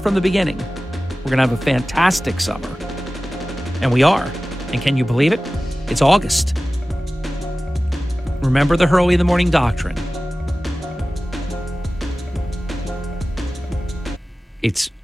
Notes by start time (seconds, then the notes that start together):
Already playing: D#3 D#4 F#4 C#5 F5
0.06 F1 F3 D#4 G#4 C5, snare, closed hi-hat
0.11 F5
0.26 snare, closed hi-hat
0.34 F1
0.42 snare, closed hi-hat
0.57 F1 F3 D#4 G#4 C5, snare, closed hi-hat
0.62 F5
0.77 snare, closed hi-hat
0.86 F2
0.94 snare, closed hi-hat
1.11 D#1, snare, closed hi-hat
1.28 snare, closed hi-hat
1.42 F1 F3 D#4 G#4 C5, snare, closed hi-hat
1.47 F5
1.62 snare, closed hi-hat
1.71 F1
1.79 snare, closed hi-hat
1.93 F1 F3 D#4 G#4 C5, snare, closed hi-hat
1.98 F5
2.13 snare, closed hi-hat
2.22 F2
2.30 snare, closed hi-hat
2.47 D#1, snare, closed hi-hat
2.64 snare, closed hi-hat
2.79 F1 F3 D#4 G#4 C5, snare, closed hi-hat
2.83 F5
2.90 snare
2.98 snare, closed hi-hat
3.07 F1, snare
3.15 snare, closed hi-hat
3.24 snare
3.30 F1 F3 D#4 G#4 C5, snare, closed hi-hat
3.34 F5
3.41 snare
3.49 snare, closed hi-hat
3.58 F2, snare
3.66 snare, closed hi-hat
3.75 snare
3.83 D#1, snare, closed hi-hat
3.92 snare
4.00 snare, closed hi-hat
4.09 snare
4.15 F1 F3 D#4 G#4 C5, snare, closed hi-hat
4.20 F5
4.26 snare
4.35 snare, closed hi-hat
4.43 F1, snare
4.52 snare, closed hi-hat
4.61 snare
4.67 F1 F3 D#4 G#4 C5 F5, snare, closed hi-hat
4.78 snare
5.02 F3 D#4 G#4 C5 F5
5.20 high tom
5.29 snare
5.36 F3 D#4 G#4 C5 F5
5.46 snare
5.52 D#1 D#3 D#4 F#4 C#5, kick, closed hi-hat, crash
5.56 F5
5.63 cross-stick
5.71 closed hi-hat, shaker
5.80 D#1
5.88 snare, closed hi-hat
5.97 cross-stick, shaker
6.03 D#1 D#3 D#4 F#4 C#5, closed hi-hat, shaker
6.08 F5
6.22 closed hi-hat
6.31 C#2
6.39 kick, closed hi-hat, shaker
6.56 A#1, snare, closed hi-hat
6.65 shaker
6.73 closed hi-hat, shaker
6.82 cross-stick
6.88 D#1 D#3 D#4 F#4 C#5, kick, closed hi-hat
6.93 F5
6.99 cross-stick
7.07 closed hi-hat, shaker
7.17 D#1
7.24 snare, closed hi-hat
7.33 cross-stick, shaker
7.39 D#1 D#3 D#4 F#4 C#5, closed hi-hat, shaker
7.44 F5
7.58 closed hi-hat
7.67 C#2, cross-stick
7.76 kick, closed hi-hat, shaker
7.93 A#1, snare, closed hi-hat
8.02 shaker
8.10 closed hi-hat, shaker
8.19 cross-stick
8.25 D#1 D#3 D#4 F#4 C#5, kick, closed hi-hat
8.29 F5
8.36 cross-stick
8.44 closed hi-hat, shaker
8.53 D#1
8.61 snare, closed hi-hat
8.70 cross-stick, shaker
8.76 D#1 D#3 D#4 F#4 C#5, closed hi-hat, shaker
8.80 F5
8.95 closed hi-hat
9.04 C#2
9.12 kick, closed hi-hat, shaker
9.29 A#1, snare, closed hi-hat
9.38 shaker
9.46 closed hi-hat, shaker
9.55 cross-stick
9.61 D#1 D#3 D#4 F#4 C#5, kick, closed hi-hat
9.65 F5
9.72 cross-stick
9.80 kick, closed hi-hat, shaker
9.89 D#1
9.97 snare, closed hi-hat
10.06 cross-stick, shaker
10.13 D#1 D#3 D#4 F#4 C#5 F5, closed hi-hat, shaker
10.31 closed hi-hat
10.40 C#2, cross-stick
10.47 D#3 D#4 F#4 C#5 F5, kick, closed hi-hat, shaker
10.65 C#2, snare, closed hi-hat
10.74 shaker
10.81 D#3 D#4 F#4 C#5 F5, closed hi-hat, shaker
10.91 cross-stick
10.97 F1 F3 D#4 G#4 C5, kick, closed hi-hat
11.02 F5
11.08 cross-stick
11.16 closed hi-hat, shaker
11.25 F1
11.33 snare, closed hi-hat
11.42 cross-stick, shaker
11.48 F1 F3 D#4 G#4 C5, closed hi-hat, shaker
11.53 F5
11.67 closed hi-hat
11.76 D#1
11.85 kick, closed hi-hat, shaker
12.01 C2, snare, closed hi-hat
12.10 shaker
12.19 closed hi-hat, shaker
12.28 cross-stick
12.33 F1 F3 D#4 G#4 C5, kick, closed hi-hat
12.38 F5
12.44 cross-stick
12.53 closed hi-hat, shaker
12.62 F1
12.70 snare, closed hi-hat
12.79 cross-stick, shaker
12.85 F1 F3 D#4 G#4 C5, closed hi-hat, shaker
12.89 F5
13.04 closed hi-hat
13.13 D#1, cross-stick
13.21 kick, closed hi-hat, shaker
13.38 C2, snare, closed hi-hat
13.47 shaker
13.55 closed hi-hat, shaker
13.64 cross-stick
13.70 F1 F3 D#4 G#4 C5, kick, closed hi-hat
13.74 F5
13.81 cross-stick
13.89 closed hi-hat, shaker
13.98 F1
14.06 snare, closed hi-hat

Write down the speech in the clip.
from the beginning. We're going to have a fantastic summer. And we are. And can you believe it? It's August. Remember the Hurley in the Morning doctrine. it's